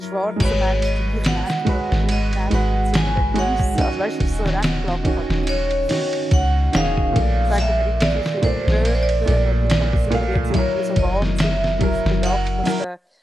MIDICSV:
0, 0, Header, 1, 5, 480
1, 0, Start_track
1, 0, Key_signature, 5, "minor"
1, 0, Tempo, 845070
1, 228, Time_signature, 4, 2, 24, 8
1, 7295, End_track
2, 0, Start_track
2, 0, Title_t, "Vibraphone"
2, 0, Program_c, 0, 11
2, 240, Note_on_c, 0, 73, 88
2, 480, Note_on_c, 0, 75, 83
2, 481, Note_off_c, 0, 73, 0
2, 721, Note_off_c, 0, 75, 0
2, 721, Note_on_c, 0, 78, 95
2, 1203, Note_on_c, 0, 75, 93
2, 1209, Note_off_c, 0, 78, 0
2, 1419, Note_off_c, 0, 75, 0
2, 1443, Note_on_c, 0, 78, 92
2, 1682, Note_off_c, 0, 78, 0
2, 1686, Note_on_c, 0, 80, 106
2, 1924, Note_off_c, 0, 80, 0
2, 1926, Note_on_c, 0, 78, 101
2, 2164, Note_off_c, 0, 78, 0
2, 2165, Note_on_c, 0, 75, 91
2, 2854, Note_off_c, 0, 75, 0
2, 3087, Note_on_c, 0, 75, 71
2, 3115, Note_off_c, 0, 75, 0
2, 3120, Note_on_c, 0, 73, 103
2, 3599, Note_on_c, 0, 78, 111
2, 3608, Note_off_c, 0, 73, 0
2, 3840, Note_off_c, 0, 78, 0
2, 3842, Note_on_c, 0, 77, 112
2, 4316, Note_on_c, 0, 76, 100
2, 4329, Note_off_c, 0, 77, 0
2, 4555, Note_on_c, 0, 74, 88
2, 4559, Note_off_c, 0, 76, 0
2, 4797, Note_on_c, 0, 72, 94
2, 4799, Note_off_c, 0, 74, 0
2, 5038, Note_on_c, 0, 74, 89
2, 5039, Note_off_c, 0, 72, 0
2, 5075, Note_off_c, 0, 74, 0
2, 5083, Note_on_c, 0, 72, 76
2, 5123, Note_off_c, 0, 72, 0
2, 5127, Note_on_c, 0, 74, 87
2, 5730, Note_off_c, 0, 74, 0
2, 6002, Note_on_c, 0, 73, 84
2, 6242, Note_off_c, 0, 73, 0
2, 6244, Note_on_c, 0, 75, 89
2, 6483, Note_off_c, 0, 75, 0
2, 6483, Note_on_c, 0, 76, 91
2, 6933, Note_off_c, 0, 76, 0
2, 6962, Note_on_c, 0, 78, 101
2, 7295, Note_off_c, 0, 78, 0
2, 7295, End_track
3, 0, Start_track
3, 0, Title_t, "Felt piano"
3, 0, Program_c, 1, 0
3, 0, Control_c, 1, 64, 127
3, 0, Note_on_c, 1, 54, 82
3, 0, Note_on_c, 1, 64, 77
3, 0, Note_on_c, 1, 70, 95
3, 192, Note_off_c, 1, 54, 0
3, 204, Note_off_c, 1, 64, 0
3, 205, Note_on_c, 1, 56, 69
3, 216, Note_off_c, 1, 70, 0
3, 230, Note_on_c, 1, 66, 66
3, 234, Control_c, 1, 64, 0
3, 253, Note_on_c, 1, 71, 77
3, 343, Control_c, 1, 64, 127
3, 911, Note_off_c, 1, 56, 0
3, 924, Note_off_c, 1, 66, 0
3, 935, Note_off_c, 1, 71, 0
3, 937, Note_on_c, 1, 56, 81
3, 949, Note_on_c, 1, 66, 74
3, 960, Note_on_c, 1, 71, 83
3, 1022, Note_off_c, 1, 56, 0
3, 1028, Note_off_c, 1, 66, 0
3, 1034, Note_off_c, 1, 71, 0
3, 1421, Note_on_c, 1, 56, 75
3, 1432, Note_on_c, 1, 66, 67
3, 1445, Note_on_c, 1, 71, 83
3, 1879, Note_off_c, 1, 56, 0
3, 1885, Note_off_c, 1, 66, 0
3, 1891, Note_off_c, 1, 71, 0
3, 1898, Note_on_c, 1, 56, 94
3, 1908, Note_on_c, 1, 66, 85
3, 1921, Note_on_c, 1, 73, 101
3, 2118, Note_off_c, 1, 56, 0
3, 2123, Note_off_c, 1, 66, 0
3, 2127, Note_on_c, 1, 51, 70
3, 2129, Note_off_c, 1, 73, 0
3, 2152, Note_on_c, 1, 61, 68
3, 2154, Control_c, 1, 64, 0
3, 2175, Note_on_c, 1, 66, 84
3, 2248, Control_c, 1, 64, 127
3, 2832, Note_off_c, 1, 51, 0
3, 2845, Note_off_c, 1, 61, 0
3, 2856, Note_off_c, 1, 66, 0
3, 2860, Note_on_c, 1, 51, 79
3, 2870, Note_on_c, 1, 61, 74
3, 2883, Note_on_c, 1, 66, 87
3, 2944, Note_off_c, 1, 51, 0
3, 2949, Note_off_c, 1, 61, 0
3, 2955, Note_off_c, 1, 66, 0
3, 3341, Note_on_c, 1, 51, 80
3, 3353, Note_on_c, 1, 61, 71
3, 3364, Note_on_c, 1, 66, 85
3, 3799, Note_off_c, 1, 51, 0
3, 3805, Note_off_c, 1, 61, 0
3, 3811, Note_off_c, 1, 66, 0
3, 3819, Note_on_c, 1, 51, 98
3, 3832, Note_on_c, 1, 61, 85
3, 3844, Note_on_c, 1, 68, 101
3, 4038, Note_off_c, 1, 51, 0
3, 4045, Note_off_c, 1, 61, 0
3, 4046, Note_on_c, 1, 46, 74
3, 4051, Note_off_c, 1, 68, 0
3, 4069, Note_on_c, 1, 57, 67
3, 4075, Control_c, 1, 64, 0
3, 4094, Note_on_c, 1, 74, 85
3, 4183, Control_c, 1, 64, 127
3, 4752, Note_off_c, 1, 46, 0
3, 4763, Note_off_c, 1, 57, 0
3, 4776, Note_off_c, 1, 74, 0
3, 4781, Note_on_c, 1, 46, 80
3, 4793, Note_on_c, 1, 57, 73
3, 4805, Note_on_c, 1, 74, 94
3, 4865, Note_off_c, 1, 46, 0
3, 4870, Note_off_c, 1, 57, 0
3, 4876, Note_off_c, 1, 74, 0
3, 5258, Note_on_c, 1, 46, 77
3, 5270, Note_on_c, 1, 57, 70
3, 5282, Note_on_c, 1, 74, 88
3, 5718, Note_off_c, 1, 46, 0
3, 5724, Note_off_c, 1, 57, 0
3, 5730, Note_off_c, 1, 74, 0
3, 5739, Note_on_c, 1, 46, 98
3, 5752, Note_on_c, 1, 57, 87
3, 5762, Note_on_c, 1, 77, 110
3, 5958, Note_off_c, 1, 46, 0
3, 5964, Note_on_c, 1, 54, 75
3, 5965, Note_off_c, 1, 57, 0
3, 5970, Note_off_c, 1, 77, 0
3, 5989, Note_on_c, 1, 64, 69
3, 5995, Control_c, 1, 64, 0
3, 6013, Note_on_c, 1, 70, 81
3, 6106, Control_c, 1, 64, 127
3, 6671, Note_off_c, 1, 54, 0
3, 6683, Note_off_c, 1, 64, 0
3, 6695, Note_off_c, 1, 70, 0
3, 6698, Note_on_c, 1, 54, 84
3, 6709, Note_on_c, 1, 64, 68
3, 6721, Note_on_c, 1, 70, 87
3, 6783, Note_off_c, 1, 54, 0
3, 6788, Note_off_c, 1, 64, 0
3, 6794, Note_off_c, 1, 70, 0
3, 7178, Note_on_c, 1, 54, 76
3, 7188, Note_on_c, 1, 64, 69
3, 7201, Note_on_c, 1, 70, 89
3, 7295, Note_off_c, 1, 54, 0
3, 7295, Note_off_c, 1, 64, 0
3, 7295, Note_off_c, 1, 70, 0
3, 7295, End_track
4, 0, Start_track
4, 0, Title_t, "808-style bass"
4, 0, Program_c, 2, 38
4, 229, Note_on_c, 2, 32, 96
4, 818, Note_off_c, 2, 32, 0
4, 1090, Note_on_c, 2, 32, 77
4, 1411, Note_off_c, 2, 32, 0
4, 1434, Note_on_c, 2, 32, 90
4, 2131, Note_off_c, 2, 32, 0
4, 2390, Note_on_c, 2, 27, 93
4, 2978, Note_off_c, 2, 27, 0
4, 3009, Note_on_c, 2, 27, 73
4, 3330, Note_off_c, 2, 27, 0
4, 3588, Note_on_c, 2, 37, 79
4, 3803, Note_off_c, 2, 37, 0
4, 3835, Note_on_c, 2, 27, 79
4, 4046, Note_off_c, 2, 27, 0
4, 4070, Note_on_c, 2, 34, 98
4, 4658, Note_off_c, 2, 34, 0
4, 4926, Note_on_c, 2, 34, 82
4, 5249, Note_off_c, 2, 34, 0
4, 5270, Note_on_c, 2, 34, 91
4, 5969, Note_off_c, 2, 34, 0
4, 6228, Note_on_c, 2, 30, 96
4, 6817, Note_off_c, 2, 30, 0
4, 6847, Note_on_c, 2, 30, 77
4, 7170, Note_off_c, 2, 30, 0
4, 7295, End_track
5, 0, Start_track
5, 0, Title_t, "Drums"
5, 228, Note_on_c, 9, 36, 101
5, 228, Note_on_c, 9, 49, 88
5, 228, Note_on_c, 9, 51, 88
5, 284, Note_off_c, 9, 36, 0
5, 284, Note_off_c, 9, 49, 0
5, 284, Note_off_c, 9, 51, 0
5, 467, Note_on_c, 9, 51, 69
5, 524, Note_off_c, 9, 51, 0
5, 707, Note_on_c, 9, 51, 83
5, 717, Note_on_c, 9, 38, 108
5, 764, Note_off_c, 9, 51, 0
5, 773, Note_off_c, 9, 38, 0
5, 851, Note_on_c, 9, 38, 47
5, 908, Note_off_c, 9, 38, 0
5, 947, Note_on_c, 9, 36, 94
5, 947, Note_on_c, 9, 51, 63
5, 1003, Note_off_c, 9, 51, 0
5, 1004, Note_off_c, 9, 36, 0
5, 1090, Note_on_c, 9, 38, 46
5, 1147, Note_off_c, 9, 38, 0
5, 1185, Note_on_c, 9, 51, 88
5, 1242, Note_off_c, 9, 51, 0
5, 1322, Note_on_c, 9, 51, 45
5, 1379, Note_off_c, 9, 51, 0
5, 1426, Note_on_c, 9, 51, 65
5, 1483, Note_off_c, 9, 51, 0
5, 1668, Note_on_c, 9, 51, 85
5, 1677, Note_on_c, 9, 38, 116
5, 1725, Note_off_c, 9, 51, 0
5, 1734, Note_off_c, 9, 38, 0
5, 1802, Note_on_c, 9, 36, 96
5, 1859, Note_off_c, 9, 36, 0
5, 1906, Note_on_c, 9, 51, 64
5, 1963, Note_off_c, 9, 51, 0
5, 2042, Note_on_c, 9, 36, 86
5, 2099, Note_off_c, 9, 36, 0
5, 2147, Note_on_c, 9, 36, 102
5, 2147, Note_on_c, 9, 51, 86
5, 2204, Note_off_c, 9, 36, 0
5, 2204, Note_off_c, 9, 51, 0
5, 2387, Note_on_c, 9, 36, 93
5, 2387, Note_on_c, 9, 51, 66
5, 2444, Note_off_c, 9, 36, 0
5, 2444, Note_off_c, 9, 51, 0
5, 2532, Note_on_c, 9, 38, 42
5, 2589, Note_off_c, 9, 38, 0
5, 2627, Note_on_c, 9, 51, 80
5, 2636, Note_on_c, 9, 38, 107
5, 2684, Note_off_c, 9, 51, 0
5, 2693, Note_off_c, 9, 38, 0
5, 2772, Note_on_c, 9, 38, 38
5, 2829, Note_off_c, 9, 38, 0
5, 2868, Note_on_c, 9, 36, 94
5, 2868, Note_on_c, 9, 51, 65
5, 2924, Note_off_c, 9, 36, 0
5, 2925, Note_off_c, 9, 51, 0
5, 3013, Note_on_c, 9, 38, 45
5, 3070, Note_off_c, 9, 38, 0
5, 3107, Note_on_c, 9, 51, 90
5, 3163, Note_off_c, 9, 51, 0
5, 3242, Note_on_c, 9, 51, 44
5, 3298, Note_off_c, 9, 51, 0
5, 3346, Note_on_c, 9, 46, 81
5, 3355, Note_on_c, 9, 38, 45
5, 3403, Note_off_c, 9, 46, 0
5, 3412, Note_off_c, 9, 38, 0
5, 3481, Note_on_c, 9, 51, 44
5, 3538, Note_off_c, 9, 51, 0
5, 3585, Note_on_c, 9, 51, 74
5, 3587, Note_on_c, 9, 36, 100
5, 3642, Note_off_c, 9, 51, 0
5, 3643, Note_off_c, 9, 36, 0
5, 3824, Note_on_c, 9, 51, 65
5, 3833, Note_on_c, 9, 38, 112
5, 3881, Note_off_c, 9, 51, 0
5, 3890, Note_off_c, 9, 38, 0
5, 3962, Note_on_c, 9, 36, 88
5, 4018, Note_off_c, 9, 36, 0
5, 4066, Note_on_c, 9, 51, 85
5, 4067, Note_on_c, 9, 36, 108
5, 4123, Note_off_c, 9, 51, 0
5, 4124, Note_off_c, 9, 36, 0
5, 4305, Note_on_c, 9, 51, 67
5, 4362, Note_off_c, 9, 51, 0
5, 4546, Note_on_c, 9, 51, 83
5, 4556, Note_on_c, 9, 38, 116
5, 4603, Note_off_c, 9, 51, 0
5, 4612, Note_off_c, 9, 38, 0
5, 4691, Note_on_c, 9, 38, 46
5, 4748, Note_off_c, 9, 38, 0
5, 4786, Note_on_c, 9, 51, 67
5, 4787, Note_on_c, 9, 36, 95
5, 4843, Note_off_c, 9, 51, 0
5, 4844, Note_off_c, 9, 36, 0
5, 4930, Note_on_c, 9, 38, 47
5, 4987, Note_off_c, 9, 38, 0
5, 5027, Note_on_c, 9, 51, 86
5, 5084, Note_off_c, 9, 51, 0
5, 5162, Note_on_c, 9, 51, 45
5, 5219, Note_off_c, 9, 51, 0
5, 5268, Note_on_c, 9, 51, 66
5, 5325, Note_off_c, 9, 51, 0
5, 5508, Note_on_c, 9, 51, 87
5, 5517, Note_on_c, 9, 38, 117
5, 5565, Note_off_c, 9, 51, 0
5, 5574, Note_off_c, 9, 38, 0
5, 5642, Note_on_c, 9, 36, 100
5, 5699, Note_off_c, 9, 36, 0
5, 5746, Note_on_c, 9, 51, 61
5, 5803, Note_off_c, 9, 51, 0
5, 5882, Note_on_c, 9, 36, 86
5, 5939, Note_off_c, 9, 36, 0
5, 5986, Note_on_c, 9, 51, 78
5, 5987, Note_on_c, 9, 36, 104
5, 6043, Note_off_c, 9, 36, 0
5, 6043, Note_off_c, 9, 51, 0
5, 6226, Note_on_c, 9, 51, 69
5, 6227, Note_on_c, 9, 36, 97
5, 6282, Note_off_c, 9, 51, 0
5, 6284, Note_off_c, 9, 36, 0
5, 6374, Note_on_c, 9, 38, 41
5, 6430, Note_off_c, 9, 38, 0
5, 6467, Note_on_c, 9, 51, 88
5, 6476, Note_on_c, 9, 38, 109
5, 6523, Note_off_c, 9, 51, 0
5, 6532, Note_off_c, 9, 38, 0
5, 6613, Note_on_c, 9, 38, 38
5, 6669, Note_off_c, 9, 38, 0
5, 6706, Note_on_c, 9, 51, 66
5, 6707, Note_on_c, 9, 36, 99
5, 6763, Note_off_c, 9, 51, 0
5, 6764, Note_off_c, 9, 36, 0
5, 6852, Note_on_c, 9, 38, 47
5, 6908, Note_off_c, 9, 38, 0
5, 6947, Note_on_c, 9, 51, 89
5, 7004, Note_off_c, 9, 51, 0
5, 7082, Note_on_c, 9, 51, 43
5, 7138, Note_off_c, 9, 51, 0
5, 7188, Note_on_c, 9, 46, 79
5, 7197, Note_on_c, 9, 38, 46
5, 7245, Note_off_c, 9, 46, 0
5, 7254, Note_off_c, 9, 38, 0
5, 7295, End_track
0, 0, End_of_file